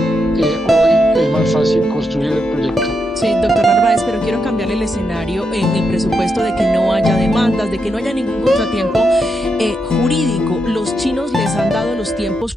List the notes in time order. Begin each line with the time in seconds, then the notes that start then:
Already playing: A2 E3 A3 C4 E4 A4 C5
0.41 A3 C4 E4 A4 D5
0.67 A3 C4 E4 A4 E5
0.88 A3 C4 E4 A4
1.15 C5
1.34 A2 E3 A3 C4 E4 A4
1.81 A3 C4 E4 A4
2.29 A3 C4 E4 A4
2.56 A3 C4 E4 A4
2.77 B3 D4 F4 B4 D5
3.22 B3 D4 F4 E5
3.26 B4
3.49 D4 F4 B4 F5
3.56 E5
3.64 F5
3.71 B3 D4 F4 B4
3.97 D4 F4 B4 D5
4.21 B2 G3 A3 D4 G4 B4
4.66 A3 D4 G4 B4
4.93 A3 D4 G4 B4
5.14 A3 D4 G4 B4
5.41 A3 D4 G4 B4
5.60 A2 E3 A3 C4 E4 C5 A5
6.09 A3 C4 E4 C5 G5
6.36 A3 C4 E4 C5 F5
6.56 A3 C4 E4 C5
6.60 E5
6.82 A3 C4 E4 C5
7.03 A2 E3 A3 C4 E4 C5 G5
7.33 A5
7.51 A3 C4 E4 C5
7.78 A3 C4 E4 C5
8.00 A3 C4 E4 C5
8.27 A3 C4 E4 C5
8.47 B3 D4 F4 B4 D5
8.95 B3 D4 F4 B4 E5
9.22 D4 F4 B4 D5
9.43 B3 D4 F4 B4
9.70 D4 F4 B4
9.90 E3 B3 E4 G#4 B4
10.38 B3 E4 G#4 B4
10.64 E4 G#4 B4
10.84 G3 D4 F4 B4
11.12 D4 F4 B4
11.34 C3 E3 G3 D4 E4 C5 A5
11.46 G5
11.59 E5
11.71 D5
11.80 G3 D4 E4 C5
12.06 G3 D4 E4 C5
12.28 G3 D4 E4 C5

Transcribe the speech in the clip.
Eh, hoy es más fácil construir el proyecto. Sí, doctor Narváez, pero quiero cambiarle el escenario en el presupuesto de que no haya demandas, de que no haya ningún contratiempo eh, jurídico. Los chinos les han dado los tiempos.